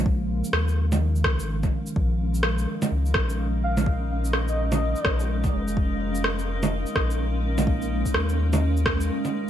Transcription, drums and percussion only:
0.06 kick loud
0.44 shaker medium
0.53 cross-stick loud
0.68 shaker soft
0.92 low bongo medium
0.92 shaker medium
1.16 shaker soft
1.24 kick loud
1.24 cross-stick loud
1.40 shaker medium
1.63 kick loud
1.63 low bongo soft
1.63 shaker soft
1.86 shaker soft
1.96 kick loud
2.34 shaker soft
2.43 cross-stick loud
2.58 shaker soft
2.82 low bongo medium
2.82 shaker medium
3.06 shaker soft
3.14 kick loud
3.14 cross-stick loud
3.29 shaker medium
3.77 low bongo medium
3.77 shaker soft
3.86 kick loud
4.25 shaker soft
4.33 cross-stick medium
4.48 shaker soft
4.72 low bongo medium
4.72 shaker medium
4.96 shaker soft
5.05 kick loud
5.05 cross-stick loud
5.20 shaker soft
5.44 kick loud
5.44 low bongo soft
5.44 shaker soft
5.68 shaker soft
5.77 kick loud
6.15 shaker medium
6.24 cross-stick loud
6.39 shaker soft
6.63 low bongo medium
6.63 shaker medium
6.86 shaker soft
6.96 kick loud
6.96 cross-stick medium
7.11 shaker medium
7.58 low bongo medium
7.58 shaker medium
7.67 kick loud
7.82 shaker soft
8.06 kick medium
8.06 shaker medium
8.14 cross-stick medium
8.29 shaker soft
8.53 low bongo medium
8.53 shaker medium
8.77 shaker soft
8.86 kick loud
8.86 cross-stick loud
9.01 shaker medium
9.25 low bongo soft
9.25 shaker soft

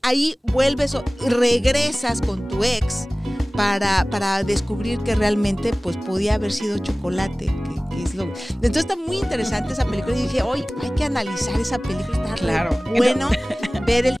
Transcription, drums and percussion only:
0.48 kick medium
0.48 closed hi-hat medium
0.63 closed hi-hat soft
0.77 closed hi-hat medium
0.92 closed hi-hat soft
1.06 kick loud
1.06 snare loud
1.06 closed hi-hat medium
1.21 closed hi-hat soft
1.36 closed hi-hat medium
1.51 closed hi-hat soft
1.64 kick loud
1.64 closed hi-hat medium
1.94 closed hi-hat medium
2.08 closed hi-hat medium
2.23 kick loud
2.23 snare loud
2.23 closed hi-hat medium
2.52 closed hi-hat medium
2.67 closed hi-hat soft
2.81 kick medium
2.81 closed hi-hat medium
2.96 closed hi-hat soft
3.10 closed hi-hat medium
3.25 closed hi-hat soft
3.40 kick loud
3.40 snare loud
3.40 closed hi-hat medium
3.69 closed hi-hat medium
3.84 closed hi-hat medium
3.98 kick loud
3.98 closed hi-hat medium
4.27 closed hi-hat medium
4.42 closed hi-hat medium
4.56 kick loud
4.56 snare loud
4.56 closed hi-hat medium
4.85 closed hi-hat medium
5.00 closed hi-hat soft
5.14 kick medium
5.14 closed hi-hat medium
5.43 closed hi-hat medium
5.58 closed hi-hat soft
5.72 kick loud
5.72 snare loud
5.72 closed hi-hat medium
6.02 closed hi-hat medium
6.17 closed hi-hat soft
6.30 kick loud
6.30 closed hi-hat medium
6.60 closed hi-hat medium
6.75 closed hi-hat medium
6.88 kick loud
6.88 snare loud
6.88 closed hi-hat medium
7.18 closed hi-hat medium
7.33 closed hi-hat soft
7.47 kick medium
7.47 closed hi-hat medium
7.76 closed hi-hat medium
7.91 closed hi-hat soft
8.05 kick loud
8.05 snare loud
8.05 closed hi-hat medium
8.35 closed hi-hat medium
8.50 closed hi-hat medium
8.64 kick loud
8.64 closed hi-hat medium
8.93 closed hi-hat medium
9.08 closed hi-hat medium
9.22 kick loud
9.22 snare loud
9.22 closed hi-hat medium
9.51 closed hi-hat medium
9.66 closed hi-hat soft
9.80 kick loud
9.80 closed hi-hat medium
9.95 closed hi-hat soft
10.09 closed hi-hat medium
10.24 closed hi-hat soft
10.39 kick loud
10.39 snare loud
10.53 closed hi-hat medium
10.68 closed hi-hat medium
10.83 closed hi-hat medium
10.97 kick loud
10.97 closed hi-hat medium
11.11 closed hi-hat medium
11.26 closed hi-hat medium
11.41 closed hi-hat medium
11.55 kick loud
11.55 snare loud
11.70 closed hi-hat soft
11.84 closed hi-hat medium
11.99 closed hi-hat soft
12.13 kick loud
12.13 closed hi-hat medium
12.28 closed hi-hat soft
12.42 closed hi-hat medium
12.56 closed hi-hat soft
12.71 kick loud
12.71 snare loud
12.85 closed hi-hat soft
13.00 closed hi-hat medium
13.15 closed hi-hat medium
13.29 kick loud
13.29 closed hi-hat medium
13.44 closed hi-hat medium
13.59 closed hi-hat medium
13.74 closed hi-hat medium
13.88 kick loud
13.88 snare loud
14.03 closed hi-hat soft

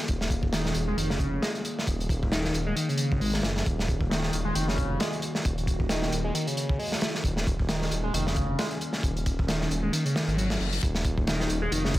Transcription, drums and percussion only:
0.08 kick loud
0.08 closed hi-hat medium
0.21 snare medium
0.30 kick medium
0.30 closed hi-hat medium
0.43 kick medium
0.53 snare loud
0.53 closed hi-hat medium
0.66 snare medium
0.75 closed hi-hat medium
0.98 closed hi-hat medium
1.10 snare soft
1.19 kick loud
1.19 closed hi-hat medium
1.43 snare loud
1.43 closed hi-hat medium
1.55 closed hi-hat soft
1.65 closed hi-hat medium
1.79 snare soft
1.87 kick loud
1.87 closed hi-hat medium
2.00 closed hi-hat soft
2.09 kick loud
2.09 closed hi-hat medium
2.23 kick loud
2.32 snare loud
2.32 closed hi-hat medium
2.44 snare medium
2.54 closed hi-hat medium
2.77 closed hi-hat medium
2.89 closed hi-hat soft
2.98 closed hi-hat medium
3.12 kick medium
3.21 open hi-hat medium
3.34 snare soft
3.43 snare loud
3.43 closed hi-hat medium
3.57 snare soft
3.66 kick loud
3.66 closed hi-hat medium
3.79 snare soft
3.88 kick loud
3.88 closed hi-hat medium
4.01 kick medium
4.11 snare loud
4.11 closed hi-hat medium
4.23 snare medium
4.33 closed hi-hat medium
4.55 closed hi-hat medium
4.68 snare soft
4.78 kick loud
4.78 closed hi-hat medium
5.00 snare loud
5.00 closed hi-hat medium
5.13 closed hi-hat soft
5.22 closed hi-hat medium
5.35 snare soft
5.45 kick loud
5.45 closed hi-hat medium
5.58 closed hi-hat soft
5.67 kick loud
5.67 closed hi-hat medium
5.80 kick medium
5.89 snare loud
5.89 closed hi-hat medium
6.02 snare soft
6.12 closed hi-hat medium
6.35 closed hi-hat medium
6.47 closed hi-hat soft
6.57 closed hi-hat medium
6.69 kick medium
6.80 open hi-hat medium
6.92 snare soft
7.01 snare loud
7.01 closed hi-hat medium
7.15 snare soft
7.24 kick loud
7.24 closed hi-hat medium
7.37 snare soft
7.47 kick loud
7.47 closed hi-hat medium
7.59 kick medium
7.69 snare loud
7.69 closed hi-hat loud
7.82 snare medium
7.91 closed hi-hat medium
8.14 closed hi-hat medium
8.27 snare soft
8.36 kick medium
8.36 closed hi-hat medium
8.59 snare loud
8.59 closed hi-hat medium
8.71 closed hi-hat soft
8.81 closed hi-hat medium
8.93 snare soft
9.03 kick loud
9.03 closed hi-hat medium
9.17 closed hi-hat soft
9.26 kick medium
9.26 closed hi-hat medium
9.39 kick loud
9.48 snare loud
9.48 closed hi-hat medium
9.61 snare soft
9.71 closed hi-hat medium
9.93 closed hi-hat medium
10.06 closed hi-hat soft
10.16 snare loud
10.16 closed hi-hat medium
10.29 closed hi-hat soft
10.38 closed hi-hat medium
10.50 snare loud
10.50 closed hi-hat medium
10.61 closed hi-hat soft
10.73 closed hi-hat medium
10.83 kick loud
10.83 closed hi-hat medium
10.95 snare soft
11.04 kick medium
11.04 closed hi-hat medium
11.18 kick medium
11.27 snare loud
11.27 closed hi-hat medium
11.40 snare medium
11.50 closed hi-hat medium
11.72 closed hi-hat medium
11.85 snare soft
11.94 kick loud
11.94 closed hi-hat medium

